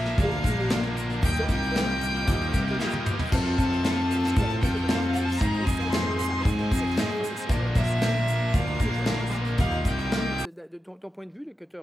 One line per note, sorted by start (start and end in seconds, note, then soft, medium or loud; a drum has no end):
0.00 0.14 A#1 loud
0.00 0.31 F3 medium
0.00 0.45 F3 medium
0.00 0.32 A#3 medium
0.00 0.44 A#3 medium
0.00 0.30 D4 medium
0.00 0.43 D4 medium
0.00 1.21 D4 medium
0.00 1.21 F4 medium
0.00 0.30 A#4 medium
0.00 0.43 A#4 medium
0.00 1.21 A#4 medium
0.00 1.21 D5 medium
0.00 0.15 E5 loud
0.05 snare soft
0.17 0.42 D2 loud
0.17 0.57 F4 medium
0.17 0.58 A#4 medium
0.17 0.58 D5 medium
0.17 0.93 F5 loud
0.17 kick loud
0.17 closed hi-hat loud
0.17 shaker medium
0.31 0.43 F3 medium
0.31 0.44 A#3 medium
0.31 0.45 D4 medium
0.31 0.44 A#4 medium
0.31 closed hi-hat soft
0.44 1.19 A#1 medium
0.44 0.70 F3 medium
0.44 0.70 A#3 medium
0.44 0.70 D4 medium
0.44 0.71 A#4 medium
0.44 kick medium
0.44 closed hi-hat medium
0.44 shaker loud
0.59 shaker soft
0.69 0.97 A#2 medium
0.69 0.97 D3 medium
0.69 0.95 F3 medium
0.69 0.96 A#3 loud
0.69 0.97 D4 medium
0.69 1.10 F4 medium
0.69 1.10 A#4 medium
0.69 0.97 A#4 medium
0.69 1.11 D5 medium
0.69 snare loud
0.69 closed hi-hat loud
0.69 shaker medium
0.83 closed hi-hat soft
0.96 1.09 F3 medium
0.96 1.10 A#3 medium
0.96 1.09 D4 medium
0.96 1.08 A#4 medium
0.96 closed hi-hat medium
0.96 shaker loud
1.09 1.22 F3 soft
1.09 1.21 A#3 soft
1.09 1.23 D4 soft
1.09 1.23 A#4 medium
1.09 closed hi-hat soft
1.09 shaker soft
1.22 1.49 D#2 medium
1.22 1.36 D#3 medium
1.22 1.36 G3 medium
1.22 1.36 A#3 medium
1.22 1.36 D#4 medium
1.22 1.63 F4 medium
1.22 3.31 F4 medium
1.22 1.34 F4 medium
1.22 1.63 G4 medium
1.22 3.31 G4 medium
1.22 1.47 G4 loud
1.22 3.30 A#4 medium
1.22 1.63 D#5 medium
1.22 3.31 D#5 medium
1.22 1.48 G5 loud
1.22 kick loud
1.22 closed hi-hat loud
1.22 shaker medium
1.35 1.75 A#3 soft
1.35 1.75 D#4 soft
1.35 1.75 F4 medium
1.35 closed hi-hat soft
1.49 2.24 C2 medium
1.49 1.74 A#3 medium
1.49 1.74 D#4 medium
1.49 1.75 G4 medium
1.49 3.02 G5 loud
1.49 kick medium
1.49 closed hi-hat medium
1.49 shaker medium
1.62 closed hi-hat soft
1.62 shaker soft
1.74 1.88 D#3 medium
1.74 1.89 G3 medium
1.74 1.89 A#3 medium
1.74 1.88 D#4 medium
1.74 2.15 F4 medium
1.74 1.87 F4 medium
1.74 2.15 G4 medium
1.74 2.52 G4 medium
1.74 2.16 D#5 medium
1.74 snare loud
1.74 closed hi-hat medium
1.74 shaker medium
1.88 2.00 A#3 soft
1.88 2.01 D#4 soft
1.88 2.01 F4 medium
2.00 2.40 G3 medium
2.00 2.41 A#3 medium
2.00 2.40 D#4 medium
2.00 2.39 F4 medium
2.00 closed hi-hat medium
2.00 shaker medium
2.15 shaker soft
2.27 2.52 D#2 loud
2.27 2.67 F4 medium
2.27 2.67 G4 medium
2.27 2.68 D#5 medium
2.27 kick loud
2.27 closed hi-hat loud
2.27 shaker medium
2.40 2.52 A#3 medium
2.40 2.53 D#4 medium
2.40 2.54 F4 medium
2.40 closed hi-hat soft
2.53 2.78 C2 medium
2.53 2.66 G3 medium
2.53 2.67 A#3 medium
2.53 2.65 D#4 medium
2.53 2.64 F4 medium
2.53 2.80 G4 medium
2.53 kick medium
2.53 closed hi-hat medium
2.53 shaker medium
2.66 2.79 A#3 soft
2.66 2.80 D#4 medium
2.66 2.79 F4 medium
2.66 shaker soft
2.79 3.06 D#3 medium
2.79 3.03 G3 medium
2.79 3.04 A#3 medium
2.79 3.05 D#4 loud
2.79 3.20 F4 loud
2.79 3.07 F4 loud
2.79 3.20 G4 medium
2.79 3.04 G4 medium
2.79 3.20 D#5 loud
2.79 snare medium
2.79 shaker medium
2.93 high tom medium
3.05 3.19 G3 medium
3.05 3.19 A#3 medium
3.05 3.18 D#4 medium
3.05 3.17 F4 medium
3.05 3.31 G4 medium
3.05 mid tom medium
3.05 shaker medium
3.18 3.32 A#3 soft
3.18 3.33 D#4 medium
3.18 3.32 F4 medium
3.18 floor tom medium
3.18 shaker soft
3.31 3.45 F2 medium
3.31 3.57 F2 medium
3.31 3.45 C3 medium
3.31 3.45 F3 medium
3.31 3.45 C4 loud
3.31 3.72 F4 medium
3.31 5.39 F4 medium
3.31 3.45 F4 loud
3.31 5.39 A4 medium
3.31 3.72 A4 medium
3.31 3.43 A4 loud
3.31 5.39 C5 medium
3.31 3.73 C5 medium
3.31 5.39 F5 medium
3.31 kick loud
3.31 crash loud
3.31 shaker medium
3.45 3.84 F3 soft
3.45 3.85 C4 soft
3.45 3.85 F4 soft
3.45 3.84 A4 soft
3.58 4.33 F2 loud
3.58 3.85 C4 medium
3.58 3.84 F4 medium
3.58 3.85 A4 medium
3.58 4.33 A5 medium
3.58 kick medium
3.58 closed hi-hat medium
3.58 shaker medium
3.73 shaker soft
3.84 4.11 F2 medium
3.84 4.11 C3 medium
3.84 4.09 F3 medium
3.84 4.10 C4 medium
3.84 4.24 F4 medium
3.84 4.11 F4 medium
3.84 4.25 A4 medium
3.84 4.12 A4 medium
3.84 4.25 C5 medium
3.84 snare loud
3.84 closed hi-hat medium
3.84 shaker medium
4.10 4.50 F3 medium
4.10 4.50 C4 medium
4.10 4.49 F4 medium
4.10 4.48 A4 medium
4.10 closed hi-hat medium
4.10 shaker medium
4.24 snare soft
4.36 4.61 A2 medium
4.36 4.77 F4 medium
4.36 4.77 A4 medium
4.36 4.78 C5 medium
4.36 4.61 A5 loud
4.36 kick loud
4.36 closed hi-hat loud
4.36 shaker medium
4.49 4.61 F3 medium
4.49 4.62 C4 medium
4.49 4.63 F4 medium
4.49 4.63 A4 medium
4.49 closed hi-hat soft
4.61 5.37 F2 loud
4.61 4.88 F3 medium
4.61 4.89 C4 medium
4.61 4.89 F4 medium
4.61 4.89 A4 medium
4.61 4.89 G5 medium
4.61 kick medium
4.61 closed hi-hat medium
4.61 shaker medium
4.76 shaker soft
4.88 5.15 F2 medium
4.88 5.15 C3 medium
4.88 5.14 F3 medium
4.88 5.14 C4 loud
4.88 5.28 F4 medium
4.88 5.16 F4 loud
4.88 5.29 A4 medium
4.88 5.16 A4 medium
4.88 5.29 C5 medium
4.88 5.15 F5 medium
4.88 snare loud
4.88 closed hi-hat loud
4.88 shaker medium
5.02 closed hi-hat soft
5.13 5.28 F3 medium
5.13 5.28 C4 medium
5.13 5.27 F4 medium
5.13 5.39 A5 loud
5.13 closed hi-hat medium
5.13 shaker loud
5.18 5.26 A4 medium
5.28 5.41 F3 soft
5.28 5.41 C4 soft
5.28 5.42 F4 medium
5.28 5.41 A4 medium
5.28 closed hi-hat soft
5.28 shaker soft
5.38 5.54 G#2 medium
5.38 5.67 G#2 loud
5.38 5.54 D#3 medium
5.38 5.55 G#3 medium
5.38 5.81 D#4 medium
5.38 7.48 D#4 medium
5.38 7.48 G#4 medium
5.38 5.81 G#4 medium
5.38 7.48 C5 medium
5.38 7.48 D#5 medium
5.38 5.67 A#5 loud
5.38 kick loud
5.38 closed hi-hat medium
5.38 shaker medium
5.42 5.55 C4 medium
5.42 5.54 D#4 medium
5.42 5.53 G#4 medium
5.42 5.81 C5 medium
5.54 5.94 G#3 soft
5.54 5.94 C4 soft
5.54 5.94 D#4 soft
5.54 5.93 G#4 medium
5.54 closed hi-hat soft
5.65 6.41 F2 loud
5.65 5.92 C4 medium
5.65 5.93 D#4 medium
5.65 5.93 G#4 medium
5.65 5.91 G#5 loud
5.65 kick medium
5.65 closed hi-hat medium
5.65 shaker medium
5.80 closed hi-hat soft
5.80 shaker soft
5.90 6.20 G#2 medium
5.90 6.33 D#4 medium
5.90 6.33 G#4 medium
5.90 6.17 C6 loud
5.90 snare loud
5.90 closed hi-hat medium
5.94 6.20 D#3 medium
5.94 6.19 G#3 medium
5.94 6.20 C4 medium
5.94 6.21 D#4 medium
5.94 6.21 G#4 medium
5.94 6.34 C5 medium
5.94 shaker medium
6.17 6.59 G#3 medium
6.17 6.45 C6 loud
6.17 closed hi-hat medium
6.17 shaker medium
6.21 6.59 C4 medium
6.21 6.58 D#4 medium
6.21 6.57 G#4 medium
6.43 6.70 G#2 loud
6.43 6.85 D#4 medium
6.43 6.86 G#4 medium
6.43 7.23 G#5 medium
6.43 kick loud
6.43 closed hi-hat loud
6.47 6.86 C5 medium
6.47 shaker medium
6.59 6.70 G#3 soft
6.59 6.71 C4 soft
6.59 6.72 D#4 medium
6.59 6.72 G#4 medium
6.59 closed hi-hat soft
6.71 6.96 F2 medium
6.71 6.97 G#3 medium
6.71 6.97 C4 medium
6.71 6.98 D#4 medium
6.71 6.98 G#4 medium
6.71 kick medium
6.71 closed hi-hat medium
6.71 shaker loud
6.87 shaker soft
6.97 7.24 G#2 medium
6.97 7.24 D#3 medium
6.97 7.22 G#3 loud
6.97 7.23 C4 medium
6.97 7.38 D#4 medium
6.97 7.24 D#4 medium
6.97 7.38 G#4 medium
6.97 7.25 G#4 medium
6.97 7.39 D#5 medium
6.97 snare loud
6.97 closed hi-hat loud
6.97 shaker medium
7.11 closed hi-hat soft
7.23 7.37 G#3 medium
7.23 7.36 C4 medium
7.23 7.36 D#4 medium
7.23 7.35 G#4 medium
7.23 closed hi-hat medium
7.23 shaker loud
7.36 7.50 G#3 soft
7.36 7.50 C4 medium
7.36 7.50 D#4 medium
7.36 7.50 G#4 medium
7.36 shaker soft
7.49 7.74 A#1 loud
7.49 7.63 A#2 medium
7.49 7.63 D3 medium
7.49 7.63 F3 medium
7.49 7.62 A#3 medium
7.49 7.62 D4 loud
7.49 9.58 D4 medium
7.49 7.90 F4 medium
7.49 9.58 F4 medium
7.49 7.90 A#4 medium
7.49 7.61 A#4 loud
7.49 9.58 A#4 medium
7.49 7.90 D5 loud
7.49 9.58 D5 medium
7.49 kick loud
7.49 closed hi-hat loud
7.49 shaker medium
7.62 8.01 F3 medium
7.62 8.02 A#3 soft
7.62 8.02 D4 soft
7.62 8.02 A#4 medium
7.75 8.50 A#1 loud
7.75 8.02 F3 medium
7.75 8.03 A#3 medium
7.75 8.03 D4 medium
7.75 8.04 A#4 medium
7.75 8.55 E5 loud
7.75 kick medium
7.75 closed hi-hat medium
7.75 shaker medium
7.89 shaker soft
8.01 8.28 A#2 medium
8.01 8.28 D3 medium
8.01 8.26 F3 medium
8.01 8.27 A#3 medium
8.01 8.28 D4 medium
8.01 8.42 F4 medium
8.01 8.42 A#4 medium
8.01 8.29 A#4 medium
8.01 8.42 C5 medium
8.01 snare loud
8.01 closed hi-hat medium
8.01 shaker medium
8.27 8.67 F3 medium
8.27 8.68 A#3 medium
8.27 8.67 D4 medium
8.27 8.66 A#4 medium
8.27 closed hi-hat medium
8.27 shaker loud
8.54 8.79 D2 loud
8.54 8.95 F4 medium
8.54 8.95 A#4 medium
8.54 8.95 D5 medium
8.54 9.33 F5 loud
8.54 kick loud
8.54 closed hi-hat loud
8.54 shaker medium
8.67 8.79 F3 soft
8.67 8.79 A#3 medium
8.67 8.81 D4 medium
8.67 8.80 A#4 medium
8.67 closed hi-hat soft
8.80 9.55 A#1 medium
8.80 9.06 F3 medium
8.80 9.06 A#3 medium
8.80 9.06 D4 medium
8.80 9.07 A#4 medium
8.80 kick medium
8.80 closed hi-hat medium
8.80 shaker medium
8.94 shaker soft
9.06 9.33 A#2 medium
9.06 9.33 D3 medium
9.06 9.30 F3 medium
9.06 9.31 A#3 medium
9.06 9.33 D4 medium
9.06 9.46 F4 medium
9.06 9.47 A#4 medium
9.06 9.33 A#4 loud
9.06 9.47 F5 medium
9.06 snare loud
9.06 closed hi-hat loud
9.06 shaker medium
9.19 closed hi-hat soft
9.31 9.46 F3 medium
9.31 9.46 A#3 medium
9.31 9.45 D4 medium
9.31 9.45 A#4 medium
9.31 closed hi-hat medium
9.45 9.59 F3 soft
9.45 9.59 A#3 soft
9.45 9.60 D4 soft
9.45 9.59 A#4 medium
9.45 closed hi-hat soft
9.45 shaker soft
9.58 9.85 D#2 loud
9.58 9.72 D#3 medium
9.58 9.73 G3 medium
9.58 9.73 A#3 medium
9.58 9.73 D#4 medium
9.58 10.45 F4 medium
9.58 10.00 F4 medium
9.58 9.71 F4 medium
9.58 10.45 G4 medium
9.58 10.00 G4 medium
9.58 9.84 G4 loud
9.58 10.45 A#4 medium
9.58 10.45 D#5 medium
9.58 10.00 D#5 medium
9.58 9.84 F5 loud
9.58 kick loud
9.58 closed hi-hat medium
9.58 shaker medium
9.71 10.11 A#3 soft
9.71 10.12 D#4 medium
9.71 10.12 F4 soft
9.71 closed hi-hat soft
9.85 10.45 C2 medium
9.85 10.12 A#3 medium
9.85 10.12 D#4 medium
9.85 10.13 G4 medium
9.85 10.45 G5 loud
9.85 kick medium
9.85 closed hi-hat medium
9.85 shaker medium
9.98 closed hi-hat soft
10.11 10.38 D#3 medium
10.11 10.36 G3 medium
10.11 10.37 A#3 medium
10.11 10.38 D#4 medium
10.11 10.45 F4 medium
10.11 10.39 F4 medium
10.11 10.45 G4 medium
10.11 10.45 D#5 medium
10.11 snare loud
10.11 closed hi-hat medium
10.11 shaker medium
10.37 10.45 G3 medium
10.37 10.45 A#3 medium
10.37 10.45 D#4 medium
10.37 10.45 F4 medium
10.37 closed hi-hat medium
10.37 shaker medium